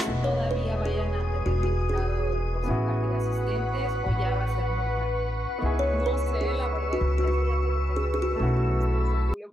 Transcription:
0.04 1.44 E1 medium
0.04 2.63 G#3 medium
0.04 2.62 B3 medium
0.04 2.64 G#4 medium
0.04 2.65 D#6 medium
0.08 2.66 D#4 medium
0.08 2.67 F#4 medium
0.24 0.45 C#5 medium
0.51 0.71 B4 medium
0.85 1.06 G#4 medium
1.46 2.65 E1 medium
1.46 1.61 F#4 medium
1.63 1.84 F#4 medium
1.89 1.95 G#4 medium
1.98 2.03 G#4 medium
2.63 4.04 A1 medium
2.63 5.41 B3 medium
2.63 5.42 C#4 medium
2.63 8.35 B4 medium
2.63 5.59 F#5 medium
2.63 8.35 C#6 medium
2.68 5.43 E4 medium
2.68 5.44 F#4 medium
4.06 5.43 A1 medium
5.58 6.99 C#2 medium
5.58 8.36 B3 medium
5.58 8.37 D#4 medium
5.58 9.34 E6 medium
5.63 8.38 E4 medium
5.63 8.39 G#4 medium
5.79 6.00 C#5 medium
6.06 6.26 B4 medium
6.41 6.61 G#4 medium
6.93 7.13 F#4 medium
7.01 8.38 C#2 medium
7.18 7.24 F#4 medium
7.28 7.33 F#4 medium
7.96 8.12 G#4 medium
8.14 8.20 G#4 medium
8.22 8.43 F#4 medium
8.36 9.34 B1 medium
8.36 9.34 A3 medium
8.36 9.34 C#4 medium
8.36 9.34 A4 medium
8.36 9.34 B5 medium
8.40 9.34 E4 medium
8.40 9.34 F#4 medium

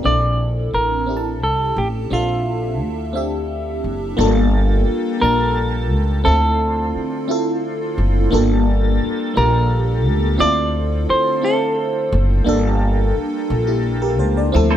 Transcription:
0.00 1.00 C4 medium
0.00 0.20 F4 soft
0.04 0.70 A#1 medium
0.04 1.00 D4 medium
0.04 1.01 E4 medium
0.04 1.02 A4 medium
0.04 0.70 D5 medium
0.74 1.42 A1 medium
0.74 1.39 A#4 medium
1.06 2.03 C4 medium
1.06 2.04 D4 medium
1.06 2.04 E4 medium
1.10 1.15 G4 medium
1.17 2.08 A5 medium
1.42 1.73 C2 medium
1.42 1.78 A4 medium
1.76 2.08 A1 medium
1.76 1.87 G4 medium
2.10 2.80 A#1 medium
2.10 3.07 C4 medium
2.10 3.07 D4 medium
2.10 3.80 F4 medium
2.10 3.09 A4 medium
2.10 3.08 E5 medium
2.80 3.80 D2 medium
3.13 4.10 C4 medium
3.13 4.10 D4 medium
3.13 4.12 G4 medium
3.13 4.11 E5 medium
3.84 4.15 F#1 medium
4.17 4.83 G1 loud
4.17 14.76 F3 medium
4.17 6.23 G3 medium
4.17 5.13 A#3 loud
4.17 6.23 A#3 medium
4.17 5.14 D4 medium
4.17 5.15 F4 medium
4.17 5.15 A4 loud
4.17 6.23 A5 medium
4.87 muted upright bass stroke soft
5.20 5.92 A#1 medium
5.20 6.17 A#3 medium
5.20 6.18 D4 medium
5.20 6.18 F4 medium
5.20 6.24 A#4 loud
5.20 6.19 A5 medium
5.92 6.22 C#2 medium
6.24 6.90 D2 loud
6.24 8.30 D3 medium
6.24 8.30 A3 medium
6.24 7.20 C4 medium
6.24 8.30 C4 medium
6.24 7.21 E4 medium
6.24 7.22 F4 medium
6.24 7.93 A4 loud
6.28 7.22 A4 medium
6.95 muted upright bass stroke soft
7.28 8.24 C4 medium
7.28 8.25 E4 medium
7.28 8.25 F4 medium
7.28 8.26 A4 medium
7.98 8.29 F#1 medium
8.31 8.97 G1 medium
8.31 10.37 G3 medium
8.31 9.27 A#3 loud
8.31 10.37 A#3 medium
8.31 9.28 D4 medium
8.31 9.29 F4 medium
8.31 9.29 A4 loud
8.31 10.37 A5 medium
9.02 muted upright bass stroke soft
9.34 10.06 A#1 loud
9.34 10.31 A#3 medium
9.34 10.31 D4 medium
9.34 10.32 F4 medium
9.34 10.40 A#4 medium
9.38 10.33 G4 medium
10.06 10.36 C#2 medium
10.38 11.04 D2 loud
10.38 12.43 D3 medium
10.38 12.43 A3 medium
10.38 11.34 C4 medium
10.38 12.43 C4 medium
10.38 11.35 E4 medium
10.38 11.36 F4 medium
10.38 11.36 A4 medium
10.38 11.10 D5 loud
11.09 11.44 C5 medium
11.09 muted upright bass stroke soft
11.42 12.38 C4 medium
11.42 12.39 E4 medium
11.42 12.39 F4 medium
11.42 12.17 A4 medium
11.42 12.40 C5 medium
12.12 12.43 F#1 loud
12.44 13.11 G1 medium
12.44 14.51 G3 medium
12.44 13.41 A#3 medium
12.44 14.51 A#3 medium
12.44 13.42 D4 medium
12.44 13.42 F4 medium
12.44 14.51 A4 medium
12.49 13.43 A4 loud
13.16 muted upright bass stroke soft
13.50 14.19 A#1 medium
13.67 14.00 E4 medium
13.67 14.00 G4 medium
14.02 14.18 G4 medium
14.02 14.18 A#4 medium
14.19 14.50 C#2 medium
14.19 14.35 A4 medium
14.19 14.35 C5 medium
14.37 14.70 A#4 medium
14.37 14.69 D5 medium
14.52 14.76 D2 loud
14.52 14.76 D3 medium
14.52 14.76 F3 medium
14.52 14.76 A3 medium
14.52 14.76 C4 loud
14.52 14.76 C4 medium
14.52 14.76 E4 medium
14.52 14.76 A4 loud
14.70 14.76 A4 medium
14.70 14.76 C5 medium

